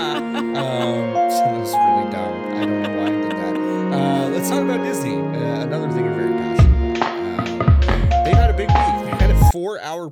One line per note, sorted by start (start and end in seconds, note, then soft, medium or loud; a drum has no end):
0.00 2.09 A#3 medium
0.00 2.09 F4 medium
0.23 3.81 C5 medium
0.45 1.38 C#5 medium
1.15 1.43 F5 medium
1.38 3.11 G#3 medium
1.73 1.78 G#5 medium
1.81 1.90 G#5 medium
2.00 3.83 D#4 medium
2.19 5.57 A#4 medium
3.11 4.85 F#3 medium
3.51 5.57 C#4 medium
3.89 5.57 G#4 medium
4.87 6.60 D#3 medium
5.33 9.04 A#3 medium
5.48 6.59 F#4 medium
5.61 9.04 F4 medium
6.59 6.72 A#1 loud
6.59 kick loud
6.59 cross-stick medium
6.59 closed hi-hat medium
6.95 closed hi-hat medium
7.03 clap loud
7.03 closed hi-hat medium
7.39 9.51 C5 medium
7.39 8.33 C#5 medium
7.39 cross-stick medium
7.46 closed hi-hat medium
7.60 cross-stick medium
7.68 kick loud
7.68 cross-stick medium
7.82 closed hi-hat medium
7.89 8.03 F1 loud
7.89 clap loud
8.04 kick medium
8.11 8.39 F5 medium
8.11 closed hi-hat medium
8.25 closed hi-hat soft
8.33 8.46 G#1 loud
8.33 9.51 G#3 loud
8.33 kick loud
8.33 cross-stick medium
8.33 closed hi-hat medium
8.69 8.74 G#5 medium
8.69 kick medium
8.69 closed hi-hat medium
8.73 9.51 A#4 medium
8.73 8.86 G#5 medium
8.73 clap loud
8.73 closed hi-hat medium
8.96 9.51 D#4 medium
9.13 cross-stick medium
9.19 9.43 G#1 loud
9.19 closed hi-hat medium
9.41 9.51 F#1 medium
9.41 9.51 G#5 medium
9.41 kick loud